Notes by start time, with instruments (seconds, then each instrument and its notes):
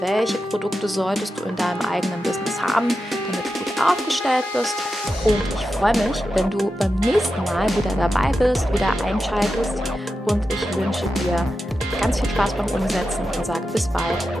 Already playing: analog synth pad A#2 D#3 G3 D#4, riser
0.07 grand piano G4, closed hi-hat
0.19 cross-stick
0.29 snare, closed hi-hat
0.51 closed hi-hat
0.72 snare, closed hi-hat
0.94 closed hi-hat
1.16 snare, closed hi-hat
1.38 cross-stick, closed hi-hat
1.49 cross-stick
1.59 analog synth pad C3 D#3 G#3, grand piano G#4, snare, closed hi-hat
1.81 snare, closed hi-hat
2.03 snare, closed hi-hat
2.25 grand piano G4, snare, closed hi-hat
2.46 grand piano G#4, snare, closed hi-hat
2.68 snare, closed hi-hat
2.90 snare, closed hi-hat
3.12 grand piano G4, snare, closed hi-hat
3.33 grand piano G#4, snare, closed hi-hat
3.45 snare
3.55 snare, closed hi-hat
3.67 snare
3.77 grand piano G#4, snare, closed hi-hat
3.88 snare
3.99 snare, closed hi-hat
4.10 snare
4.20 grand piano G#4
4.42 grand piano G#4
4.64 grand piano G#4, snare
4.78 snare
4.86 grand piano G#4
4.93 snare
5.07 wobble bass F1, analog synth pad C3 F3 G#3 F4, kick, closed hi-hat, crash, impact
5.29 detuned saw bass F1, distorted electric guitar C4 G#4 F5, closed hi-hat
5.41 cross-stick
5.51 wobble bass G#1, closed hi-hat
5.73 open hi-hat
5.84 wobble bass D#1
5.94 snare, closed hi-hat
6.06 wobble bass D#1, cross-stick
6.16 closed hi-hat
6.38 closed hi-hat
6.59 cross-stick, closed hi-hat
6.81 kick, closed hi-hat
7.03 distorted electric guitar C4 G#4 F5, closed hi-hat
7.14 wobble bass F2, cross-stick
7.25 closed hi-hat
7.46 open hi-hat
7.58 wobble bass F1
7.68 snare, closed hi-hat
7.80 detuned saw bass G1
7.90 closed hi-hat
8.12 closed hi-hat
8.23 kick
8.33 kick, cross-stick, closed hi-hat
8.45 cross-stick
8.55 wobble bass F1, analog synth pad C4, kick, closed hi-hat
8.77 detuned saw bass F1, distorted electric guitar C4 G#4 F5, closed hi-hat
8.88 cross-stick
8.99 wobble bass G#1, closed hi-hat
9.20 open hi-hat
9.32 wobble bass D#1
9.42 snare, closed hi-hat
9.54 wobble bass D#1, cross-stick
9.64 closed hi-hat
9.86 closed hi-hat
10.07 cross-stick, closed hi-hat
10.29 kick, closed hi-hat
10.50 distorted electric guitar C4 G#4 F5, closed hi-hat
10.62 wobble bass F2, cross-stick
10.72 closed hi-hat
10.94 open hi-hat
11.06 detuned saw bass C2
11.16 snare, closed hi-hat
11.38 closed hi-hat
11.59 closed hi-hat
11.71 kick
11.81 distorted electric guitar C4 G#4 F5, kick, cross-stick, closed hi-hat
11.93 wobble bass G1, cross-stick
12.03 wobble bass F1, analog synth pad F4, kick, closed hi-hat
12.24 detuned saw bass F1, distorted electric guitar C4 G#4 F5, closed hi-hat
12.36 cross-stick
12.46 wobble bass G#1, closed hi-hat
12.68 open hi-hat
12.80 wobble bass D#1
12.90 snare, closed hi-hat
13.01 wobble bass D#1, cross-stick
13.12 closed hi-hat
13.33 closed hi-hat
13.55 cross-stick, closed hi-hat
13.77 kick, closed hi-hat
13.98 distorted electric guitar C4 G#4 F5, closed hi-hat
14.10 wobble bass F2, cross-stick
14.20 closed hi-hat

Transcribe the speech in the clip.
welche Produkte solltest du in deinem eigenen Business haben, damit du gut aufgestellt bist. Und ich freue mich, wenn du beim nächsten Mal wieder dabei bist, wieder einschaltest und ich wünsche dir ganz viel Spaß beim Umsetzen und sage bis bald.